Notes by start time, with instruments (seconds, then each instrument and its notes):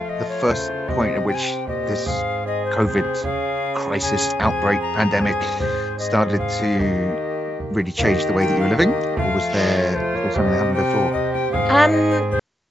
Already playing: cello F3, bassoon A3, viola F4, recorder F5
0.09 recorder D#5
0.29 recorder C#5
0.48 cello C#3, bassoon A3, viola F4, recorder C5, frame drum
0.68 frame drum
0.88 cello C3, bassoon C4, viola G4, recorder D#5, frame drum
1.28 bassoon C4, viola G4, recorder G5
1.34 recorder G#5
1.42 recorder G5
1.67 cello A#2, bassoon C4, viola G4, recorder D#5, frame drum
1.87 frame drum
2.06 cello G#2, bassoon C4, viola G#4, recorder F5, frame drum
2.46 bassoon C4, viola G#4, recorder D#5
2.65 recorder C5
2.84 cello C3, bassoon C4, viola G#4, recorder C5, frame drum
3.05 frame drum
3.24 cello C#3, bassoon C#4, viola G#4, recorder F5, frame drum
4.02 bassoon C#4, viola G#4, recorder G#5, frame drum
4.22 frame drum
4.40 cello F2, bassoon C4, viola G#4, recorder G#5, frame drum
4.82 recorder A#5
5.20 cello G2, bassoon C4, viola G#4, recorder G#5, frame drum
5.41 frame drum
5.59 cello G#2, bassoon C4, viola G#4, recorder C5, frame drum
5.99 bassoon C4, viola G#4, recorder D#5
6.39 recorder F5, frame drum
6.60 frame drum
6.78 cello D#3, bassoon A#3, viola G4, recorder D#5, frame drum
7.60 frame drum
7.79 frame drum
7.98 cello D#3, bassoon A#3, viola G4, recorder F5, frame drum
8.03 recorder D#5
8.39 bassoon A#3, viola G4, recorder G5
8.59 recorder F5
8.78 bassoon A#3, viola G4, recorder D#5, frame drum
8.98 frame drum
9.17 cello F3, bassoon A3, viola F4, recorder F5, frame drum
9.56 recorder D#5
9.76 recorder C#5
9.95 bassoon A3, viola F4, recorder C5, frame drum
10.15 bassoon A#3, recorder C#5, frame drum
10.34 cello C3, bassoon C4, viola G4, recorder D#5 F5, frame drum
10.74 bassoon C4, viola G4, recorder G5
11.13 bassoon C4, viola G4, recorder D#5, frame drum
11.34 recorder G5, frame drum
11.52 cello G#2, bassoon C4, viola G#4, recorder F5, frame drum
11.92 bassoon C4, viola G#4, recorder D#5
12.11 recorder C5
12.31 bassoon C4, viola G#4, recorder C5, frame drum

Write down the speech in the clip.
the first point at which this COVID crisis outbreak pandemic started to really change the way that you were living, or was there was there something that happened before? Um,